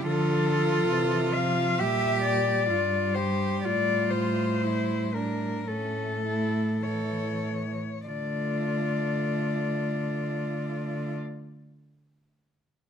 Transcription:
cello
0.07 D3 F3 F4 A4
0.91 C3 E3
1.33 F3 F5
1.78 A#2 G3 G4 E5
2.23 D5
2.69 G2 F4
3.14 G4 C5
3.63 A2 F4 D5
4.10 C5
4.64 E4
5.14 D4 A#4
5.68 A2 A3 C#4 A4
6.25 E4
6.82 E3 A4 C#5
8.06 D3 A3 F4 D5

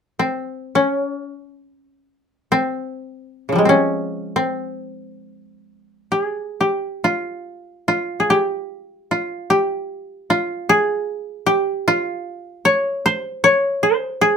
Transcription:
koto
0.19 C4
0.75 C#4
2.52 C4
3.49 C#3 F3
3.56 G3 G#3
3.65 C4 C#4
4.36 C4
6.12 G4
6.23 G#4
6.61 G4
7.04 F4
7.88 F4
8.20 G#4
8.30 G4
9.11 F4
9.50 G4
10.30 F4
10.69 G#4
11.46 G4
11.88 F4
12.65 C#5
13.06 C5
13.44 C#5
13.83 C5
14.21 G#4

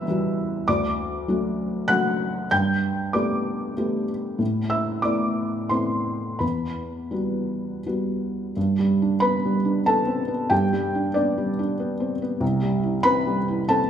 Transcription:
felt piano
Already playing: E2 E3 G3 F#4 B4 E5 B5 E6
0.08 E3 G3 F#4
0.68 D2 D5 D6
1.28 F#3 A3 F#4
1.88 F#3 A3 F#4 F#5 F#6
2.51 G2 G5 G6
3.13 A3 B3 G4 D5 D6
3.77 A3 B3 G4
4.39 A2
4.70 E5 E6
5.02 A3 B3 E4 D5 D6
5.69 A3 B3 C4 E4 C6
6.39 E2 B4 B5
7.11 G3 B3 F#4
7.86 G3 B3 F#4
8.57 G2
8.79 G3
9.02 D4
9.20 B3 B4 B5
9.45 G3
9.65 D4
9.86 B3 A4 A5
10.07 C4
10.28 B3
10.50 G2 G4 G5
10.73 G3
10.95 D4
11.14 B3 D4 D5
11.38 G3
11.59 D4
11.80 B3
12.00 C4
12.22 B3
12.40 C2
12.62 G3
12.83 E4
13.03 C4 B4 B5
13.27 G3
13.48 E4
13.68 C4 A4 A5

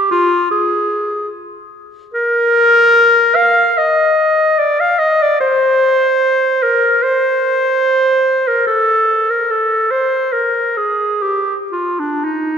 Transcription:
clarinet
0.11 F4
0.51 G#4
2.14 A#4
3.35 F5
3.78 D#5
4.59 D5
4.80 F5
4.99 D#5
5.22 D5
5.41 C5
6.63 A#4
7.03 C5
8.48 A#4
8.67 A4
9.30 A#4
9.51 A4
9.91 C5
10.33 A#4
10.77 G#4
11.22 G4
11.72 F4
12.00 D4
12.24 D#4

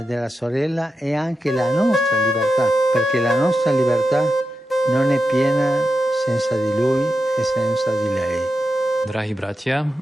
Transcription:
melodica
1.47 C#5
1.55 C5
1.93 C#5
2.33 C#5
2.41 C5
2.95 C#5
3.30 C5
4.71 C5

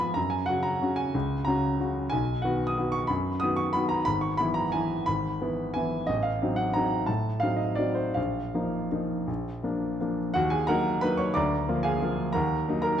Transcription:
grand piano
Already playing: G#2 F3 B3 F4 G#5 A#5
0.00 B5
0.14 F#2 A#5
0.30 G#5
0.46 C#3 C#4 F#4 F#5
0.63 A#5
0.81 C#3 C#4 F#4
0.96 G#5
1.14 C#2
1.45 C#3 C#4 F#4 A#5
1.80 C#3 C#4 F#4
2.10 B1 G#5
2.42 D#3 B3 F#4 F#5
2.67 D#6
2.77 D#3 B3 F#4
2.92 C#6
3.07 F#2 B5
3.40 D#3 B3 F#4 D#6
3.56 C#6
3.73 D#3 B3 F#4 B5
3.89 A#5
4.05 G#1 B5
4.21 C#6
4.37 E3 B3 E4 B5
4.54 A#5
4.72 E3 B3 E4 G#5
5.06 G#1 B5
5.41 E3 B3 E4
5.74 E3 B3 E4 G#5
6.07 A1 D#5
6.23 F5
6.42 F#3 C4 D#4
6.56 F#5
6.73 F#3 C4 D#4 A#5
7.06 A2 A5
7.40 F#3 C4 D#4 F5
7.56 D#5
7.75 F#3 C4 D#4 D5
7.95 C5
8.14 A#1 F5
8.54 F3 A#3 D#4
8.92 F3 A#3 D#4
9.27 A#1
9.63 F3 A#3 D4
10.01 F3 A#3 D4
10.34 D#2 F#4 F#5
10.50 G#4 G#5
10.67 F#3 A#3 D#4 A#4 F#5 A#5
11.01 F#3 A#3 D#4 B4 B5
11.17 C#5 C#6
11.34 D2 D5 A#5 D6
11.69 F3 A#3 F4
11.83 G#4 F5 G#5
12.02 F3 A#3 F4
12.33 D#2 A#4 F#5 A#5
12.68 F#3 A#3 D#4
12.82 A#4 A#5

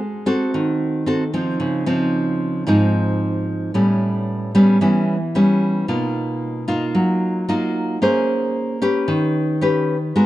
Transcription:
nylon-string guitar
Already playing: G#3
0.26 C4 F#4 A4
0.54 D#3
1.06 C4 F#4 A4
1.34 F3 C4 D#4
1.60 C#3
1.86 F3 C4 D#4
2.67 G#2 F3 C4 D#4
3.74 A2 G3 B3 C#4
4.55 G3 B3 C#4
4.81 E3 G3 B3 C#4
5.35 G3 B3 C#4
5.88 B2 A#3 D#4 F4
6.68 A#3 D#4 F4
6.95 F#3
7.49 A#3 D#4 F4
8.02 A#3 C#4 G#4 C5
8.82 C#4 G4 B4
9.08 D#3
9.61 C#4 G4 B4
10.16 G#3 B3 F#4 A#4

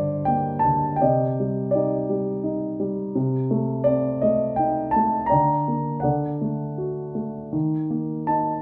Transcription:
grand piano
Already playing: G2 D3 G3 C5 D5
0.25 A#3 G5
0.59 A5
0.64 D3
0.96 G5
1.01 C3 D5 D#5
1.40 G3
1.71 D5
1.75 D#4 G4
2.10 G3
2.44 D#4
2.80 G3
3.15 C3
3.51 A3
3.84 C4 D5
4.21 A3 D#5
4.56 D#4 G5
4.91 A5
4.96 A3
5.26 D5 G5 A#5
5.32 D3
5.68 A#3
6.00 A4 D5 F#5
6.04 D3
6.41 A3
6.78 F#4
7.15 A3
7.53 D#3
7.90 A#3
8.27 D#4 A5

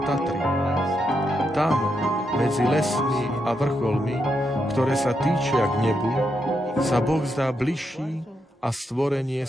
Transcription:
upright piano
Already playing: C#2 C#3 G#5 C#6
0.02 F5 G#5
0.13 F3 C#4 B4
0.40 F#2 C#5 F5
0.44 F#1
0.65 D#5 F#5
0.75 F#3 C#4 A#4 F5 G#5
0.98 F#5 A#5
1.07 G1 G2 D#5 G5
1.29 E5 G#5
1.39 E3 C#4 A#4 E5 G5
1.70 G#1 G#2 G#5 C6
1.97 F#3 A#5
2.02 D#4 G#4 G#5 C6
2.28 A#5
2.32 C#2 C#3 F3 C#4 G#4 F5 G#5
2.59 F#5
2.64 G#1 G#2 F#3 C4 G#4 D#5 G#5
2.93 C#2 C#3 C6
2.97 G#5 C#6
3.28 A#1 A#2
3.60 C#2 C#3
3.92 C2 C3
4.13 F5
4.19 F#5
4.23 C#2 C#3 C#5 F5 G#5
4.55 G#1 G#2
4.76 A#5
4.88 F3 C#4 G#4 C#5 F5 G#5
5.16 C#2 C#3 A#5
5.20 C#5 F5 G#5
5.47 A#5
5.52 C#2 C#3 F#5 G#5 C6
5.73 G#5
5.83 F#3 D#4 G#4 A#5
6.04 G#5
6.14 C#2 C#3 C5 D#5 F#5
6.42 F#3 G#5
6.46 D#4 G#4 C5 D#5 F#5
6.76 C#2 G#2 F3 G#3 C#4 F4 C#5

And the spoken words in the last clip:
Tatry. Tam, medzi lesmi a vrcholmi, ktoré sa týčia k nebu, sa Boh zdá bližší a stvorenie